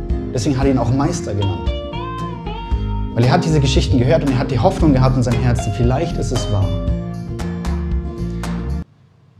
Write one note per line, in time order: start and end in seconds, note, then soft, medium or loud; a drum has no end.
0.09 0.31 G#1 medium
0.09 0.35 F2 medium
0.09 0.36 C3 medium
0.09 0.33 D#3 medium
0.09 0.35 G#3 medium
0.09 0.36 C4 medium
0.09 0.37 F4 medium
0.09 kick loud
0.35 0.57 F1 medium
0.35 0.50 D#3 medium
0.35 0.50 G#3 medium
0.35 0.49 C4 medium
0.35 0.48 F4 medium
0.49 0.62 D#3 soft
0.49 0.62 G#3 soft
0.49 0.62 C4 soft
0.49 0.62 F4 medium
0.61 0.95 A#1 loud
0.61 1.02 A#2 medium
0.61 1.03 F3 medium
0.61 1.03 A#3 medium
0.61 1.02 D4 medium
0.61 1.01 F4 medium
0.61 kick medium
0.61 crash medium
1.02 1.12 A#1 medium
1.02 1.14 A#3 soft
1.02 1.14 D4 soft
1.02 1.14 F4 soft
1.14 1.35 F2 medium
1.14 1.40 A#2 medium
1.14 1.39 F3 medium
1.14 1.40 A#3 medium
1.14 1.41 D4 medium
1.14 1.41 F4 medium
1.14 clap medium
1.40 1.83 D2 medium
1.40 1.55 F3 medium
1.40 1.55 A#3 medium
1.40 1.55 D4 medium
1.40 1.53 F4 medium
1.40 1.67 A#4 medium
1.54 1.82 A#3 soft
1.54 1.81 D4 soft
1.54 1.79 F4 medium
1.67 1.91 D5 loud
1.67 kick medium
1.80 1.92 A#3 soft
1.80 1.93 D4 soft
1.80 1.92 F4 soft
1.92 2.36 A#1 medium
1.92 2.17 F3 medium
1.92 2.18 A#3 medium
1.92 2.18 D4 medium
1.92 2.19 F4 medium
1.92 2.36 C5 medium
2.18 2.33 A#2 medium
2.18 2.33 F3 medium
2.18 2.33 A#3 medium
2.18 2.33 D4 medium
2.18 2.31 F4 medium
2.18 clap medium
2.32 2.43 A#3 soft
2.32 2.44 D4 soft
2.32 2.44 F4 medium
2.36 2.46 A#4 medium
2.43 2.66 G1 medium
2.43 2.69 F3 soft
2.43 2.71 A#3 medium
2.43 2.71 D4 soft
2.43 2.72 F4 medium
2.43 3.98 A#4 medium
2.70 3.04 G#1 loud
2.70 3.11 G#3 medium
2.70 3.11 C4 medium
2.70 3.11 D#4 medium
2.70 3.09 A#4 medium
2.70 kick medium
3.10 3.21 G#1 medium
3.10 3.22 C4 soft
3.10 3.23 D#4 soft
3.10 3.23 A#4 soft
3.23 3.44 D#2 medium
3.23 3.47 G#3 medium
3.23 3.48 C4 medium
3.23 3.50 D#4 medium
3.23 3.50 A#4 loud
3.23 clap medium
3.49 3.92 C2 medium
3.49 3.89 G#3 medium
3.49 3.90 C4 medium
3.49 3.89 D#4 medium
3.49 3.87 A#4 medium
3.75 kick medium
3.88 4.01 C4 medium
3.88 4.02 D#4 soft
3.88 4.01 A#4 medium
4.01 4.44 G#1 medium
4.01 4.26 G#3 medium
4.01 4.26 C4 medium
4.01 4.27 D#4 medium
4.01 4.28 A#4 medium
4.27 4.42 G#3 medium
4.27 4.42 C4 medium
4.27 4.42 D#4 medium
4.27 4.40 A#4 medium
4.27 clap medium
4.41 4.53 C4 soft
4.41 4.54 D#4 medium
4.41 4.53 A#4 medium
4.53 4.75 G1 medium
4.53 4.79 G#3 medium
4.53 4.80 C4 medium
4.53 4.80 D#4 medium
4.53 4.80 A#4 medium
4.78 5.13 F1 loud
4.78 5.19 F2 medium
4.78 5.20 C3 medium
4.78 5.20 F3 medium
4.78 5.20 G#3 medium
4.78 5.19 C4 medium
4.78 5.18 F4 loud
4.78 kick loud
5.06 tambourine medium
5.19 5.30 F1 medium
5.19 5.31 F3 soft
5.19 5.31 G#3 soft
5.19 5.32 C4 soft
5.19 5.31 F4 soft
5.31 5.53 C2 medium
5.31 5.57 F2 medium
5.31 5.58 C3 medium
5.31 5.56 F3 medium
5.31 5.57 G#3 medium
5.31 5.58 C4 medium
5.31 5.59 F4 medium
5.31 5.40 G#4 medium
5.31 clap medium
5.57 6.00 G#1 medium
5.57 5.98 F3 medium
5.57 5.98 G#3 medium
5.57 5.97 C4 medium
5.57 5.96 F4 medium
5.57 6.36 F5 loud
5.57 tambourine medium
5.84 kick loud
5.97 6.08 F3 soft
5.97 6.09 G#3 soft
5.97 6.10 C4 soft
5.97 6.09 F4 medium
6.09 6.52 F1 medium
6.09 6.35 F3 medium
6.09 6.35 G#3 medium
6.09 6.35 C4 medium
6.09 6.36 F4 medium
6.09 tambourine medium
6.35 6.50 F2 medium
6.35 6.50 C3 medium
6.35 6.50 F3 medium
6.35 6.50 G#3 medium
6.35 6.49 C4 medium
6.35 6.47 F4 medium
6.35 6.60 D#5 medium
6.35 clap medium
6.35 clap loud
6.49 6.59 F3 soft
6.49 6.60 G#3 soft
6.49 6.61 C4 soft
6.49 6.61 F4 medium
6.60 6.83 G#1 medium
6.60 6.86 F3 soft
6.60 6.87 G#3 medium
6.60 6.88 C4 medium
6.60 6.87 F4 medium
6.60 7.10 D5 medium
6.60 tambourine medium
6.86 7.21 A#1 loud
6.86 7.27 A#2 medium
6.86 7.28 F3 medium
6.86 7.28 A#3 medium
6.86 7.27 D4 medium
6.86 7.25 F4 loud
6.86 kick loud
7.14 tambourine medium
7.27 7.38 A#1 medium
7.27 7.38 A#3 soft
7.27 7.39 D4 soft
7.27 7.39 F4 medium
7.39 7.61 F2 medium
7.39 7.65 A#2 medium
7.39 7.64 F3 medium
7.39 7.64 A#3 medium
7.39 7.66 D4 medium
7.39 7.66 F4 loud
7.39 clap medium
7.39 clap loud
7.65 8.08 D2 medium
7.65 8.06 F3 medium
7.65 8.06 A#3 medium
7.65 8.06 D4 medium
7.65 8.04 F4 medium
7.65 clap medium
7.65 tambourine medium
7.91 kick medium
8.05 8.16 A#3 medium
8.05 8.17 D4 medium
8.05 8.17 F4 medium
8.16 8.69 A#1 medium
8.16 8.42 F3 medium
8.16 8.43 A#3 medium
8.16 8.43 D4 medium
8.16 8.44 F4 medium
8.16 tambourine medium
8.43 8.58 A#2 medium
8.43 8.58 F3 medium
8.43 8.58 A#3 medium
8.43 8.57 D4 loud
8.43 8.55 F4 loud
8.43 clap medium
8.43 clap loud
8.57 8.69 A#3 soft
8.57 8.70 D4 medium
8.57 8.69 F4 medium
8.69 8.82 D2 medium
8.69 8.82 F3 medium
8.69 8.82 A#3 medium
8.69 8.82 D4 medium
8.69 8.82 F4 medium
8.69 tambourine medium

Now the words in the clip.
Deswegen hat er ihn auch Meister genannt. Weil er hat diese Geschichten gehört und er hat die Hoffnung gehabt in seinem Herzen, vielleicht ist es wahr.